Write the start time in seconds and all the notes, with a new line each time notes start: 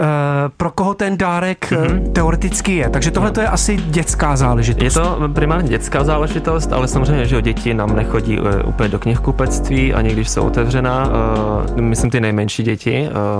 1.87 D#2 F#3 A#3 C#4 F4, kick, closed hi-hat
2.19 kick, closed hi-hat
2.52 snare, closed hi-hat
2.82 D#2 F#3 A#3 C#4 F4, kick, closed hi-hat
3.14 closed hi-hat
3.46 kick, closed hi-hat
3.78 snare, closed hi-hat
4.09 kick, closed hi-hat
4.39 D3 G#3 B3 D4 F4, kick, closed hi-hat
4.72 kick, closed hi-hat
4.92 kick
5.04 snare, closed hi-hat
5.34 D3 G#3 B3 D4 F4, kick, closed hi-hat
5.67 closed hi-hat
5.97 D3 G#3 B3 D4 F4, kick, closed hi-hat
6.29 D3 G#3 B3 D4 F4, snare, closed hi-hat
6.50 kick
6.61 D3 G#3 B3 D4 F4, closed hi-hat
6.92 D#2 F#3 A#3 C#4 F4, kick, closed hi-hat
7.24 kick, closed hi-hat
7.57 snare, closed hi-hat
7.87 D#2 F#3 A#3 C#4 F4, kick, closed hi-hat
8.19 closed hi-hat
8.51 kick, closed hi-hat
8.83 snare, closed hi-hat
9.14 kick, closed hi-hat
9.45 D3 G#3 B3 D4 F4, kick, closed hi-hat
9.77 kick, closed hi-hat
9.97 kick
10.09 snare, closed hi-hat
10.40 D3 G#3 B3 D4 F4, kick, closed hi-hat
10.72 closed hi-hat
11.02 D3 G#3 B3 D4 F4, kick, closed hi-hat
11.34 D3 G#3 B3 D4 F4, snare, closed hi-hat
11.55 kick
11.66 D3 G#3 B3 D4 F4, closed hi-hat
11.97 D#2 F#3 A#3 C#4 F4, kick, closed hi-hat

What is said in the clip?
pro koho ten dárek mm-hmm. teoreticky je. Takže tohle to je asi dětská záležitost. Je to primárně dětská záležitost, ale samozřejmě, že děti nám nechodí eh, úplně do knihkupectví, ani když jsou otevřená. Myslím ty nejmenší děti,